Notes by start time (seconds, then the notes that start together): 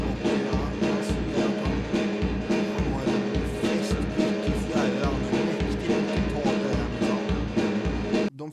0.14 snare
0.19 snare
0.24 snare, hi-hat pedal
0.42 snare
0.48 snare
0.53 kick, snare
0.71 snare
0.81 snare, hi-hat pedal
0.99 snare
1.09 kick, snare
1.27 snare
1.32 snare
1.37 snare, hi-hat pedal
1.55 snare
1.60 snare
1.65 kick, snare
1.74 snare
1.83 snare
1.93 snare, hi-hat pedal
2.11 snare
2.22 kick, snare
2.40 snare
2.50 snare, hi-hat pedal
2.68 snare
2.78 kick, snare
2.96 snare
3.06 snare, hi-hat pedal
3.25 snare
3.35 kick, snare
3.52 snare
3.63 snare, hi-hat pedal
3.81 snare
3.90 kick, snare
4.08 snare
4.18 snare, hi-hat pedal
4.36 snare
4.42 snare
4.47 kick, snare
4.65 snare
4.75 snare, hi-hat pedal
4.94 snare
5.04 kick, snare
5.13 snare
5.22 snare
5.32 snare, hi-hat pedal
5.50 snare
5.60 kick, snare
5.78 snare
5.84 snare
5.89 snare, hi-hat pedal
6.07 snare
6.17 kick, snare
6.34 snare
6.45 snare, hi-hat pedal
6.63 snare
6.73 kick, snare
6.91 snare
7.01 snare, hi-hat pedal
7.19 snare
7.29 kick, snare
7.46 snare
7.57 snare, hi-hat pedal
7.74 snare
7.85 kick, snare
7.93 snare
8.03 snare
8.13 snare, hi-hat pedal